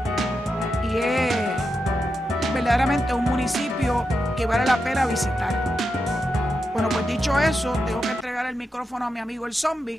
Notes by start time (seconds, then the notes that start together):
Already playing: E3 G#3 A3 G#4
0.05 F#2 A3 F#4 G#4 D#5 F#5, closed hi-hat
0.18 B1, snare, clap, closed hi-hat
0.46 A1 E5, closed hi-hat
0.61 A3 F#4 G#4 E5, closed hi-hat
0.73 F#2, kick, closed hi-hat
0.89 closed hi-hat
1.02 A3 F#4 G#4 E5, closed hi-hat
1.17 E2, closed hi-hat
1.30 F#2 F#5, snare, clap, closed hi-hat
1.45 A3 F#4 G#4 E5, closed hi-hat
1.58 F#1 G5, open hi-hat
1.73 F#1, closed hi-hat
1.86 E1 F#3 G3 D4 E4 F#4 D5, kick, closed hi-hat
2.02 closed hi-hat
2.14 closed hi-hat
2.29 E2 G3 E4 F#4 D5 E5, closed hi-hat
2.42 D2, snare, clap, closed hi-hat
2.70 B1 F#5, kick, closed hi-hat
2.86 G3 E4 F#4 D5, closed hi-hat
2.98 kick, closed hi-hat
3.14 closed hi-hat
3.26 A1 G3 E4 F#4 D5, kick, closed hi-hat
3.42 closed hi-hat
3.54 E5, snare, clap, closed hi-hat
3.69 G3 E4 F#4 D5, closed hi-hat
3.82 F#1 F#5, kick, open hi-hat
3.98 closed hi-hat
4.10 G#1 B2 F#3 G#3 A#3 B3 F#4 A#4 D#5, kick, closed hi-hat
4.26 closed hi-hat
4.38 F5, kick, closed hi-hat
4.53 G#2 G#3 B3 F#4 A#4, closed hi-hat
4.66 E2, snare, clap, closed hi-hat
4.82 closed hi-hat
4.94 D#2 F#5, open hi-hat
5.09 G#3 B3 F#4 A#4, closed hi-hat
5.22 G#2, kick, closed hi-hat
5.38 closed hi-hat
5.50 G#3 B3 F#4 A#4, kick, closed hi-hat
5.66 E2, closed hi-hat
5.79 F5, snare, clap, closed hi-hat
5.94 F#2 G#3 B3 F#4 A#4, closed hi-hat
6.06 A1 F#5, open hi-hat
6.22 F1, closed hi-hat
6.34 F#1 E3 F#3 A3 E4 G#4, kick, closed hi-hat
6.50 closed hi-hat
6.63 closed hi-hat
6.78 F#2 F#3 A3 E4 G#4 D#5, closed hi-hat
6.91 E2, snare, clap, closed hi-hat
7.18 B1 E5, kick, closed hi-hat
7.34 F#3 A3 E4 G#4, closed hi-hat
7.46 kick, closed hi-hat
7.62 closed hi-hat
7.74 A1 F#3 A3 E4 G#4, kick, closed hi-hat
7.90 closed hi-hat
8.03 E5, snare, clap, closed hi-hat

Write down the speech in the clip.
Y es verdaderamente un municipio que vale la pena visitar. Bueno, pues dicho eso, tengo que entregar el micrófono a mi amigo el zombie.